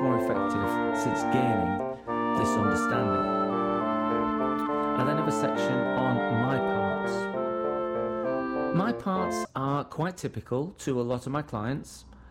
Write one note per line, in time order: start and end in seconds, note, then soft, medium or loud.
0.00 0.36 C4 soft
0.00 0.34 F4 soft
0.00 0.34 C5 soft
0.05 0.34 A2 soft
0.05 0.34 C6 medium
0.34 0.47 G2 soft
0.34 1.04 A#3 soft
0.34 1.77 D4 soft
0.34 1.77 A#4 soft
0.34 0.66 D6 medium
0.63 0.93 A#2 soft
0.63 0.90 A#5 medium
0.91 1.23 A2 soft
0.91 1.21 A5 medium
1.20 1.49 A#2 soft
1.20 1.79 A#3 soft
1.20 1.80 G5 medium
1.50 1.63 A2 soft
1.79 1.92 C3 soft
2.07 2.35 A#2 medium
2.07 2.96 A#3 medium
2.07 6.41 D4 soft
2.07 2.95 D5 soft
2.07 2.65 A#5 medium
2.35 2.64 C3 soft
2.63 2.78 D3 soft
2.63 2.93 F6 medium
2.91 3.22 C3 medium
2.91 3.82 G3 soft
2.91 4.68 A4 medium
2.91 3.52 E6 medium
3.23 3.51 A2 soft
3.50 3.80 A#2 soft
3.50 3.82 D6 medium
3.81 4.09 A2 soft
3.81 4.67 A3 soft
3.81 4.40 C6 medium
4.10 4.23 A#2 soft
4.39 4.53 C3 soft
4.39 4.68 D6 medium
4.67 4.97 D3 soft
4.67 5.58 A3 soft
4.67 5.57 A4 soft
4.67 5.26 C6 medium
4.98 5.26 C3 soft
5.25 5.55 A2 soft
5.25 5.57 A5 medium
5.55 5.84 A#2 soft
5.55 6.43 G3 soft
5.55 7.34 A#4 soft
5.55 6.00 D5 medium
5.85 6.14 C3 soft
6.02 6.15 G5 soft
6.15 6.46 D3 soft
6.15 6.45 F5 soft
6.43 6.73 E3 soft
6.43 7.32 G3 soft
6.43 7.32 G4 soft
6.43 6.89 G5 soft
6.74 7.03 D3 soft
6.89 6.95 E5 soft
7.01 7.17 A#2 soft
7.01 7.09 D5 soft
7.33 7.47 C3 soft
7.33 8.26 A3 soft
7.33 8.25 F4 soft
7.33 8.26 A4 soft
7.33 8.82 C5 soft
7.64 7.78 D3 soft
7.95 8.09 A#2 soft
8.24 8.39 C3 soft
8.24 8.86 C4 soft
8.24 8.85 E4 soft
8.24 8.85 G4 soft
8.55 8.69 D3 soft
8.85 8.99 A#2 soft
9.15 9.29 F2 soft
9.15 9.45 A3 soft
9.15 9.44 F4 soft
9.15 9.45 C5 soft
9.15 9.45 F5 soft